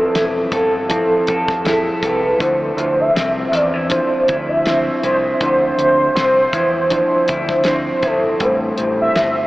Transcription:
Already playing: F3 C4 E4 A4
0.15 E1 E4, snare, closed hi-hat
0.52 G1 A4, kick, closed hi-hat
0.89 F3 C4 E4 A4, kick, closed hi-hat
1.27 F1 A4, kick, closed hi-hat
1.48 kick, snare
1.65 F3 C4 E4 G#4, snare, closed hi-hat
1.73 A4
2.03 C2 A4 B4, kick, closed hi-hat
2.38 D2 D3 F3 D4 E4 C5, kick, closed hi-hat
2.42 C5
2.77 D2 F3, closed hi-hat
3.00 E5
3.15 C2 C4, snare, closed hi-hat
3.52 E2 D4 D5, closed hi-hat
3.74 E4
3.89 F3 D4 E4 C5, kick, closed hi-hat
4.28 D2 E4, kick, closed hi-hat
4.49 E5
4.65 F3 C4 D4 E4 C5, snare, closed hi-hat
5.03 C2 E4 C5, closed hi-hat
5.41 D2 D3 F3 D4 E4 C5, kick, closed hi-hat
5.78 D2, closed hi-hat
6.15 C2 C4, snare, closed hi-hat
6.53 E2 E4, kick, closed hi-hat
6.90 F3 D4 E4 C5, kick, closed hi-hat
7.28 D2 E4, kick, closed hi-hat
7.49 kick, snare
7.64 F3 C4 D4 E4 C5, snare, closed hi-hat
8.03 G1 E4 A4, kick, closed hi-hat
8.40 A1 A2 G3 C4 E4 A4 C5, kick, closed hi-hat
8.78 A1 G3, closed hi-hat
9.01 E5
9.15 G1 C4, snare, closed hi-hat

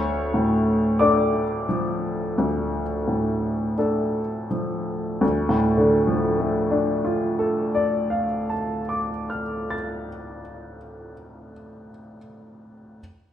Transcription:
Already playing: D2 C#5 C#6
0.34 A2
0.99 D4 A4 D5 D6
1.69 F3
2.38 D2
3.08 A2
3.78 D4 A4
4.51 F3
5.21 D2
5.49 A2
5.78 D3
6.07 F3
6.39 A3
6.71 D4
7.05 F4
7.39 A4
7.75 D5
8.10 F5
8.50 A5
8.89 D6
9.30 F6
9.70 A6

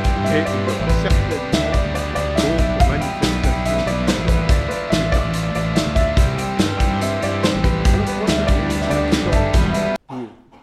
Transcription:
Already playing: E4 C5 G5 C6
0.03 E3 G3 E4 G4 G5, kick, closed hi-hat
0.08 C3
0.16 G2
0.24 E3 G3 E5, closed hi-hat
0.28 E4 G4
0.45 G2 G3 E4 G4 D5, closed hi-hat
0.67 C3 E3 G3 C5, closed hi-hat
0.71 E4 G4
0.80 A1
0.87 G4 B4, kick, closed hi-hat
0.92 G3 E4
1.10 G1 G2 D3 G3 B3 D4 G4 A4 D5 B5, kick, closed hi-hat
1.31 B3 D4 G4 B4, closed hi-hat
1.35 G3
1.52 D2 G3 B3 D4 G4 E5, snare, closed hi-hat
1.72 G3 B3 D4 G4 D5, kick, closed hi-hat
1.76 G2 D3
1.85 D2
1.95 G3 B3 D4 G4 D5, closed hi-hat
2.15 D2 B3 D4 G4 D5, closed hi-hat
2.20 G3
2.35 G2 D3 E5, snare, closed hi-hat
2.40 G3 B3 D4 G4
2.48 B1
2.58 G3 B3 D4 G4 E5, kick, closed hi-hat
2.79 E1 E2 B2 E3 G3 B3 E4 G4 B4 E5 F5, kick, closed hi-hat
3.01 E3 G3 B3 E4 G5, closed hi-hat
3.22 B1 E3 G3 B3 E4, snare, closed hi-hat
3.42 E2 B2 E3 G3 B3 E4 G5, kick, closed hi-hat
3.55 B1
3.63 E3 G3 B3 E4 E5, closed hi-hat
3.78 snare
3.85 B1 E3 G3 B3 E4 D5, closed hi-hat
4.05 E2 B2 E3 G3 B3 E4 C5, snare, closed hi-hat
4.18 A1
4.27 E3 G3 B3 E4 B4, kick, closed hi-hat
4.48 D2 D3 A3 D4 F4 D5 A5, kick, closed hi-hat
4.68 A3 D4 F4 B4, closed hi-hat
4.89 A1 D3 A3 D4 F4 E5, snare, closed hi-hat
5.11 D3 A3 D4 F4 D5, kick, closed hi-hat
5.23 A1
5.32 D3 A3 D4 F4, closed hi-hat
5.53 A1 A3 D4 F4 D5, closed hi-hat
5.73 D3 A3 D4 F4 E5, snare, closed hi-hat
5.86 D2
5.95 A3 D4 F4 E5, kick, closed hi-hat
6.15 C2 C3 E3 G3 C4 G4 C5 C6, kick, closed hi-hat
6.36 G3 C4 G4 G5, closed hi-hat
6.57 G2 E3 G3 C4 G4, snare, closed hi-hat
6.78 C3 E3 G3 C4 E4 G4 G5, kick, closed hi-hat
6.92 G2
6.98 E3 G3 C4 G4, closed hi-hat
7.02 E5
7.20 G2 G3 C4 E4 G4 D5, closed hi-hat
7.41 C3 E3 G3 C4 G4 C5, snare, closed hi-hat
7.55 A1
7.63 G3 C4 G4 B4, kick, closed hi-hat
7.83 G1 G2 D3 G3 B3 D4 G4, kick, closed hi-hat
7.88 B4 D5 A5
8.04 G3 B3 D4 G4 B4, closed hi-hat
8.26 D2 G3 B3 D4 G4 E5, snare, closed hi-hat
8.47 G2 D3 G3 B3 D4 G4 D5, kick, closed hi-hat
8.60 D2
8.68 G3 B3 D4 G4, closed hi-hat
8.81 E5, snare
8.90 D2 G3 B3 D4 G4 D5, closed hi-hat
9.10 G2 D3 G3 B3 D4 G4, snare, closed hi-hat
9.24 G1
9.32 G3 B3 D4 G4 A4 E5, kick, closed hi-hat
9.52 E1 E2 B2 E3 G3 B3 B4 G5 B5, kick, closed hi-hat
9.56 E4
9.73 G3 B3 E4 E5, closed hi-hat
9.77 E3

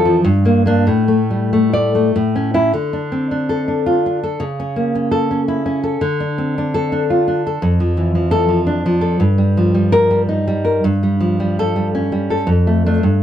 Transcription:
Already playing: F2 E3 A4
0.05 F3
0.24 G2
0.45 A#3
0.66 A#3 D4
0.87 A2
1.08 A3
1.30 G3
1.53 A3
1.73 D5
1.95 A3
2.16 A2
2.36 C#4
2.54 C#4 E4
2.73 D3
2.93 D4
3.12 C4
3.31 D4
3.49 A4
3.68 D4
3.86 F4
4.06 D4
4.23 A4
4.40 C#3
4.60 C#4
4.76 A#3
4.95 C#4
5.11 A4
5.31 C#4
5.48 E4
5.66 C#4
5.83 A4
6.01 D3
6.20 D4
6.38 C4
6.58 D4
6.74 A4
6.92 D4
7.10 F4
7.28 D4
7.47 A4
7.62 F2
7.80 F3
7.97 E3
8.15 F3
8.31 A4
8.49 F3
8.67 D4
8.86 F3
9.01 A4
9.20 G2
9.38 G3
9.57 F3
9.75 G3
9.92 A#4
10.11 G3
10.29 D#4
10.47 G3
10.65 A#4
10.84 G2
11.03 G3
11.20 F3
11.40 G3
11.59 A4
11.76 G3
11.95 C#4
12.12 G3
12.30 A4
12.47 F2
12.67 A3
12.86 A3 D4
13.03 G2

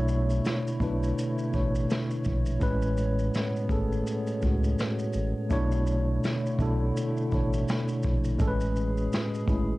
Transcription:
Already playing: B1 B2 D3 A3 D4 E4 C#5 E5
0.08 shaker
0.30 shaker
0.45 snare, closed hi-hat, shaker
0.67 shaker
0.80 B1 B2 A3 D4 E4 B4, kick, shaker
1.03 shaker
1.18 closed hi-hat, shaker
1.38 shaker
1.51 A1 B2 A3 D4 E4, kick, shaker
1.55 C#5
1.75 shaker
1.90 snare, closed hi-hat, shaker
2.11 shaker
2.24 A#1, kick, shaker
2.46 shaker
2.59 A1 A2 B2 G#3 B3 C#4 B4, kick, closed hi-hat, shaker
2.82 shaker
2.97 shaker
3.19 shaker
3.34 snare, closed hi-hat, shaker
3.56 shaker
3.68 G#1 A3 C#4 G#4 A4, kick, shaker
3.92 shaker
4.07 closed hi-hat, shaker
4.27 shaker
4.42 C#2 A2 G#3 C#4 F#4, kick, shaker
4.64 shaker
4.79 snare, closed hi-hat, shaker
4.99 shaker
5.13 A1, shaker
5.49 B1 B2 D3 A3 D4 E4 C#5, kick, closed hi-hat, shaker
5.72 shaker
5.87 shaker
6.24 snare, closed hi-hat, shaker
6.46 shaker
6.59 B1 B2 A3 D4 E4 A4, kick, shaker
6.97 closed hi-hat, shaker
7.17 shaker
7.31 A1 B2 A3 D4 E4 C#5, kick, shaker
7.53 shaker
7.68 snare, closed hi-hat, shaker
7.88 shaker
8.03 A#1, kick, shaker
8.24 shaker
8.37 A1 A2 B2 G#3 C#4 G#4 A4, kick, closed hi-hat, shaker
8.47 B4
8.61 shaker
8.76 shaker
8.97 shaker
9.13 snare, closed hi-hat, shaker
9.35 shaker
9.46 G#1 G#3 A3 C#4 E4, kick, shaker

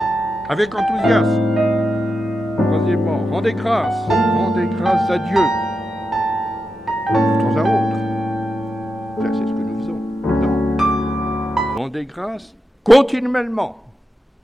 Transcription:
Already playing: A#2 F3 G3 D4 G5 A#5
0.00 A5
0.78 G5
0.99 A2 E5
1.04 G3 C4 D#4 C5 F5
1.56 D#5
2.58 G#2 F#3 C4 D4
3.83 F#5
4.07 G2 F3 A3 F5 A5
4.12 A#3
4.86 G5
5.36 A#5
6.12 A5
6.87 A#5
7.07 A2 G5
7.11 G3 A#3 C#4 C#5 A5
7.65 G5
9.17 A3 C#4
10.24 D2 D3 F#3
10.29 C#4
10.79 D6
11.57 B5

